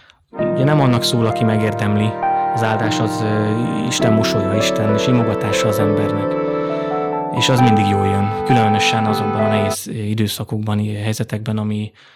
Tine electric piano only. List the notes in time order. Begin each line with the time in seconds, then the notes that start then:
0.38 D#2 A#2 D#3 G3 F4 D#5
1.31 F5
2.23 G5
2.80 A#2 C3 F3 D#4
3.99 D2 D3 F#3 C4 E4 F#4 E5
4.54 C#5
4.60 D5
4.89 B4
5.52 C5
5.78 D3 E3 D4 A4 B4 D5
6.23 C5
6.48 D5
6.70 E5
6.91 F#5
7.13 A5
7.37 B5
7.54 G2 D3
7.58 G3 B3 G5
7.64 A4
8.50 G5
9.07 D3 A3 G4
9.39 E5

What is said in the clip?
ugye nem annak szól, aki megérdemli. Az áldás az Isten mosolya, Isten simogatása az embernek és az mindig jól jön, különösen azokban a nehéz időszakokban, helyzetekben, ami,